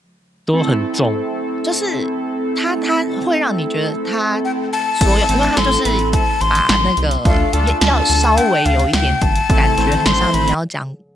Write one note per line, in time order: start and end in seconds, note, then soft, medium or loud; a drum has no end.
0.52 4.69 A3 medium
0.52 4.69 C4 medium
0.52 4.69 E4 medium
0.52 4.69 A4 medium
4.45 4.51 G5 medium
4.73 5.59 A5 loud
5.01 5.21 A1 loud
5.01 5.25 A3 medium
5.01 5.25 C4 medium
5.01 5.25 E4 medium
5.01 5.25 A4 medium
5.01 kick loud
5.01 closed hi-hat medium
5.01 crash medium
5.29 5.49 A1 loud
5.29 6.23 A3 medium
5.29 6.23 C4 medium
5.29 6.23 E4 medium
5.29 6.23 A4 medium
5.29 closed hi-hat medium
5.43 closed hi-hat soft
5.57 5.77 A1 loud
5.57 5.85 C6 loud
5.57 snare loud
5.57 closed hi-hat medium
5.85 6.15 A1 medium
5.85 6.11 B5 medium
5.85 closed hi-hat medium
5.99 closed hi-hat medium
6.13 6.43 A5 loud
6.13 kick medium
6.13 closed hi-hat medium
6.41 6.61 A1 medium
6.41 6.97 C6 loud
6.41 closed hi-hat medium
6.55 closed hi-hat medium
6.69 6.89 A1 loud
6.69 snare loud
6.69 closed hi-hat medium
6.97 7.17 C2 medium
6.97 closed hi-hat medium
7.11 closed hi-hat medium
7.25 7.45 D2 loud
7.25 7.49 A3 medium
7.25 7.49 D4 medium
7.25 7.49 F4 medium
7.25 7.49 A4 medium
7.25 7.55 F5 medium
7.25 kick loud
7.25 closed hi-hat medium
7.53 7.73 D2 loud
7.53 8.48 A3 medium
7.53 8.48 D4 medium
7.53 8.48 F4 medium
7.53 8.48 A4 medium
7.53 7.81 A5 medium
7.53 closed hi-hat medium
7.67 closed hi-hat soft
7.81 8.01 D2 loud
7.81 8.39 A5 loud
7.81 snare loud
7.81 closed hi-hat medium
8.09 8.39 D2 medium
8.09 closed hi-hat medium
8.23 closed hi-hat medium
8.37 8.67 G5 medium
8.37 closed hi-hat medium
8.66 8.85 D2 loud
8.66 8.93 F5 medium
8.66 closed hi-hat medium
8.79 closed hi-hat medium
8.93 9.13 D2 loud
8.93 9.23 G5 loud
8.93 snare loud
8.93 closed hi-hat medium
9.22 9.41 G1 medium
9.22 10.07 A5 loud
9.22 kick medium
9.22 closed hi-hat medium
9.35 closed hi-hat medium
9.50 9.69 A1 loud
9.50 9.73 A3 medium
9.50 9.73 C4 medium
9.50 9.73 E4 medium
9.50 9.73 A4 medium
9.50 kick loud
9.50 closed hi-hat medium
9.78 9.97 A1 loud
9.78 10.54 A3 medium
9.78 10.54 C4 medium
9.78 10.54 E4 medium
9.78 10.54 C5 medium
9.78 closed hi-hat medium
9.92 closed hi-hat medium
10.06 10.25 A1 loud
10.06 10.35 C6 loud
10.06 snare loud
10.06 closed hi-hat medium
10.34 10.54 A1 loud
10.34 10.54 B5 loud
10.34 closed hi-hat medium
10.48 closed hi-hat medium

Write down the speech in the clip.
都很重。就是他他会让你觉得他所有，因为他就是把那个要要稍微有一点感觉，很像你要讲，